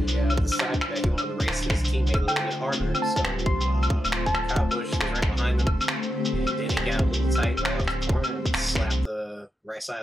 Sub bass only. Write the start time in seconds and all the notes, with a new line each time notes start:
Already playing: C2
0.38 A1
1.04 D1
1.48 D1
1.70 C2
2.14 F1
2.80 D1
3.24 D1
3.46 C2
4.05 D1
4.56 D1
5.01 D1
5.22 C2
5.67 F1
6.33 D1
6.77 D1
6.99 C2
7.57 D1
8.09 D1
8.54 D1
8.75 C2